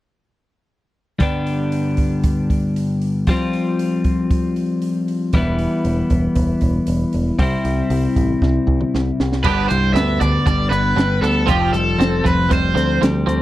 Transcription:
1.19 clean electric guitar G2 D3 G3 B3 D4, kick, open hi-hat
1.23 clean electric guitar G4
1.47 open hi-hat
1.72 open hi-hat
1.97 kick, open hi-hat
2.24 kick, open hi-hat
2.50 kick, open hi-hat
2.76 open hi-hat
3.02 open hi-hat
3.27 clean electric guitar F3 G3 C4 F4, kick, open hi-hat
3.53 open hi-hat
3.79 open hi-hat
4.04 kick, open hi-hat
4.31 kick, open hi-hat
4.56 open hi-hat
4.82 open hi-hat
5.08 open hi-hat
5.33 picked electric bass E1, clean electric guitar E3 G3 B3, kick, open hi-hat
5.37 clean electric guitar E4
5.59 open hi-hat
5.85 picked electric bass E1, open hi-hat
6.10 picked electric bass E1, kick, open hi-hat
6.35 picked electric bass E1, kick, open hi-hat
6.61 picked electric bass E1, kick, open hi-hat
6.87 picked electric bass E1, open hi-hat
7.13 picked electric bass E1, open hi-hat
7.39 picked electric bass C2, clean electric guitar C3 G3 C4 E4, kick, open hi-hat
7.65 picked electric bass C2, open hi-hat
7.90 picked electric bass C2, open hi-hat
8.16 picked electric bass A1, kick, open hi-hat
8.42 picked electric bass C2, kick, snare
8.67 picked electric bass C2, kick
8.81 mid tom
8.95 picked electric bass C2, snare
9.20 picked electric bass C2, snare
9.32 snare
9.44 picked electric bass G1, clean electric guitar G2 B3 D4 G4, overdriven electric guitar B4, kick, crash
9.69 picked electric bass C2, clean electric guitar G3 B3 D4, overdriven electric guitar C5, closed hi-hat
9.94 picked electric bass D2, clean electric guitar B3 D4, overdriven electric guitar E5, snare, closed hi-hat
9.98 clean electric guitar B3
10.20 clean electric guitar D3 B3 D4, overdriven electric guitar D5, kick, closed hi-hat
10.46 picked electric bass G1, clean electric guitar G3 B3 D4, overdriven electric guitar D5, kick, closed hi-hat
10.70 picked electric bass G1, clean electric guitar B3 D4, overdriven electric guitar B4, closed hi-hat
10.96 picked electric bass G1, clean electric guitar G3 B3 D4, snare, closed hi-hat
11.21 picked electric bass D2, clean electric guitar B3 D4, overdriven electric guitar A4, closed hi-hat
11.46 picked electric bass F1, clean electric guitar F3 C4 F4, overdriven electric guitar G4, kick, closed hi-hat
11.73 picked electric bass F1, clean electric guitar F3 G3 C4, overdriven electric guitar A4, closed hi-hat
11.98 picked electric bass F1, clean electric guitar F3 C4, snare, closed hi-hat
12.24 picked electric bass F1, clean electric guitar F3 C4, overdriven electric guitar B4, kick, closed hi-hat
12.49 picked electric bass F1, clean electric guitar F3 G3 C4, overdriven electric guitar C5, kick, closed hi-hat
12.74 picked electric bass D2, clean electric guitar F3 C4, closed hi-hat
13.01 picked electric bass D2, clean electric guitar F3 G3 C4, snare, closed hi-hat
13.26 picked electric bass D2, clean electric guitar F3 C4, closed hi-hat

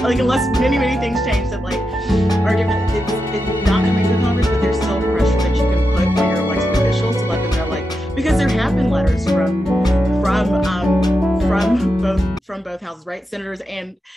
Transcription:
Already playing: upright bass E2, nylon-string guitar C#3 C4 F#4 A4, grand piano F#3 B3 C#4 C#5 E5 F#5
0.15 upright bass G#1, grand piano F#3 A3 C4, closed hi-hat
0.34 grand piano A5, kick, closed hi-hat
0.54 upright bass C#2, nylon-string guitar C#3 B3 F4 A4, grand piano F3 A3 B3, kick, cross-stick, closed hi-hat
0.74 grand piano G#5, closed hi-hat
0.93 grand piano F5, closed hi-hat
1.12 nylon-string guitar B3 F4, grand piano A5, kick, closed hi-hat
1.32 upright bass G#1, kick, cross-stick, closed hi-hat
1.52 closed hi-hat
1.71 nylon-string guitar B3 F4 A4, cross-stick, closed hi-hat
1.90 grand piano A5, kick, closed hi-hat
2.08 upright bass F#2, grand piano E3 A3, nylon-string guitar F#3 A3 E4 G#4, string section F#4 E5 F#5, kick, closed hi-hat
2.30 grand piano G#5, cross-stick, closed hi-hat
2.48 nylon-string guitar A3 E4 G#4, grand piano E5, closed hi-hat
2.68 grand piano A5, kick, closed hi-hat
2.88 upright bass C#2, nylon-string guitar C#3, kick, closed hi-hat
3.07 nylon-string guitar A3 E4 G#4, cross-stick, closed hi-hat
3.26 closed hi-hat
3.46 nylon-string guitar A3 E4 G#4, kick, closed hi-hat
3.65 upright bass F#2, nylon-string guitar F#3 A3 E4 G#4, kick, cross-stick, closed hi-hat
3.83 grand piano E3 A3, closed hi-hat
4.03 nylon-string guitar A3 E4 G#4, closed hi-hat
4.23 kick, closed hi-hat
4.42 upright bass C#2, nylon-string guitar C#3, grand piano A4, kick, cross-stick, closed hi-hat
4.61 nylon-string guitar A3 E4 G#4, grand piano C#4, closed hi-hat
4.80 grand piano E3 G#3 A3 E4, cross-stick, closed hi-hat
5.00 grand piano A4, kick, closed hi-hat
5.19 upright bass B1, grand piano D3 A3 C#4, nylon-string guitar B3 D4 A4 C#5, string section A4 C#6, kick, closed hi-hat
5.39 cross-stick, closed hi-hat
5.58 nylon-string guitar D4 A4 C#5, closed hi-hat
5.78 kick, closed hi-hat
5.96 upright bass F#2, nylon-string guitar F#3, kick, closed hi-hat
6.16 grand piano D3 A3 C#4 E5, nylon-string guitar D4 A4 C#5, cross-stick, closed hi-hat
6.35 closed hi-hat
6.55 nylon-string guitar C#4 F#4 B4, grand piano D5, kick, closed hi-hat
6.73 upright bass A1, grand piano F#3 B3 C#4, nylon-string guitar A3, string section B4 F#5, kick, cross-stick, closed hi-hat
6.77 grand piano C#5
6.93 closed hi-hat
7.12 grand piano B4, closed hi-hat
7.32 nylon-string guitar C#4 F#4 B4, kick, closed hi-hat
7.51 upright bass E2, nylon-string guitar E3, kick, cross-stick, closed hi-hat
7.70 nylon-string guitar C#4 F#4 B4, closed hi-hat
7.90 cross-stick, closed hi-hat
8.09 kick, closed hi-hat
8.25 upright bass A1, grand piano E4 A4, closed hi-hat
8.29 nylon-string guitar A2 F#3 C#4 E4, grand piano C#5 F#5, kick
8.48 trombone A3, cross-stick, closed hi-hat
8.68 nylon-string guitar F#3 C#4 E4, closed hi-hat
8.72 trombone B3
8.87 trombone C#4, kick, closed hi-hat
9.07 upright bass E2, nylon-string guitar E3, trombone A3, kick, closed hi-hat
9.26 nylon-string guitar F#3 C#4 E4, trombone C#4, cross-stick, closed hi-hat
9.46 closed hi-hat
9.65 nylon-string guitar F#3 A3 D4, trombone B3, kick, closed hi-hat
9.81 upright bass B1, nylon-string guitar B2, grand piano E4 A4, kick, cross-stick, closed hi-hat
9.85 trombone C#4, grand piano D5 F#5
10.05 trombone D4, closed hi-hat
10.23 nylon-string guitar F#3 A3 D4, closed hi-hat
10.28 trombone B3
10.44 trombone D4, kick, closed hi-hat
10.62 upright bass B1, nylon-string guitar B2, kick, cross-stick, closed hi-hat
10.82 nylon-string guitar F#3 A3 D4, trombone C#4, closed hi-hat
11.00 trombone D4, grand piano E4 A4 D5 F#5, cross-stick, closed hi-hat
11.21 trombone E4, kick, closed hi-hat
11.37 upright bass C#2, nylon-string guitar C#3 F#3, grand piano E4 A4, kick, closed hi-hat
11.41 nylon-string guitar A3 E4, trombone C#4, grand piano C#5 F#5
11.60 trombone E4, cross-stick, closed hi-hat
11.79 nylon-string guitar F#3 A3 E4, closed hi-hat
11.98 kick, closed hi-hat
12.17 upright bass E2, nylon-string guitar C#3, kick, closed hi-hat

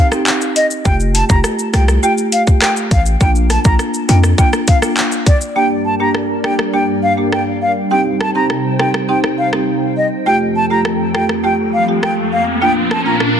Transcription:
0.12 marimba C4 D#4 G4, cross-stick, shaker
0.27 clap, shaker
0.41 shaker
0.56 flute D#5, closed hi-hat, shaker
0.71 shaker
0.85 808-style bass F1, marimba A3 F4 G4, flute G5, kick, shaker
1.00 shaker
1.15 flute A5, closed hi-hat, shaker
1.29 808-style bass F1, marimba A3 F4 G4, flute A#5, kick, shaker
1.44 cross-stick, shaker
1.59 shaker
1.73 808-style bass C2, marimba A3 F4 G4, flute G5, cross-stick, closed hi-hat, shaker
1.88 cross-stick, shaker
2.03 marimba A3 F4 G4, flute G5, shaker
2.18 shaker
2.32 flute F5, closed hi-hat, shaker
2.47 marimba A3 F4 G4, kick, shaker
2.62 flute G5, cross-stick, clap, shaker
2.77 shaker
2.91 808-style bass A1, flute F5, kick, closed hi-hat, shaker
3.06 shaker
3.20 808-style bass A#1, marimba A#3 D4 F4, flute G5, kick, shaker
3.35 shaker
3.50 flute A5, cross-stick, closed hi-hat, shaker
3.65 808-style bass A#1, marimba A#3 D4 F4, flute A#5, kick, shaker
3.79 cross-stick, shaker
3.94 shaker
4.09 808-style bass F2, marimba A#3 D4 F4, flute G5, closed hi-hat, shaker
4.24 cross-stick, shaker
4.38 marimba A#3 D4 F4, flute G5, kick, shaker
4.53 cross-stick, shaker
4.68 flute F5, kick, closed hi-hat, shaker
4.82 marimba A#3 D4 F4, cross-stick, shaker
4.97 clap, shaker
5.12 shaker
5.26 flute D5, kick, closed hi-hat, shaker
5.41 shaker
5.56 analog synth pad G2 G3 D4 A#4 D5, marimba A#3 D4 G4, flute G5
5.85 flute A5
6.00 marimba A#3 D4 G4, flute A#5
6.15 cross-stick
6.44 marimba A#3 D4 G4, flute G5, cross-stick
6.59 cross-stick
6.73 marimba A#3 D4 G4, flute G5
7.03 flute F5
7.17 marimba A#3 D4 G4
7.32 flute G5, cross-stick
7.62 flute F5
7.91 analog synth pad C3 D#4 C5 G5, marimba C4 D#4 G4, flute G5
8.21 flute A5, cross-stick
8.35 marimba C4 D#4 G4, flute A#5
8.50 cross-stick
8.79 marimba C4 D#4 G4, flute G5, cross-stick
8.94 cross-stick
9.09 marimba C4 D#4 G4, flute G5
9.24 cross-stick
9.38 flute F5
9.53 marimba C4 D#4 G4, cross-stick
9.97 flute D#5
10.26 analog synth pad F2 F3 C4 A4 G5, marimba A3 F4 G4, flute G5, riser
10.56 flute A5
10.70 marimba A3 F4 G4, flute A#5
10.85 cross-stick
11.15 marimba A3 F4 G4, flute G5, cross-stick
11.29 cross-stick
11.44 marimba A3 F4 G4, flute G5
11.73 flute F5
11.88 marimba A3 F4 G4
12.03 flute G5, cross-stick
12.32 flute F5
12.62 analog synth pad A#2 D4 A#4 F5, marimba A#3 D4 F4, flute G5
12.91 flute A5, cross-stick
13.06 marimba A#3 D4 F4, flute A#5
13.20 cross-stick

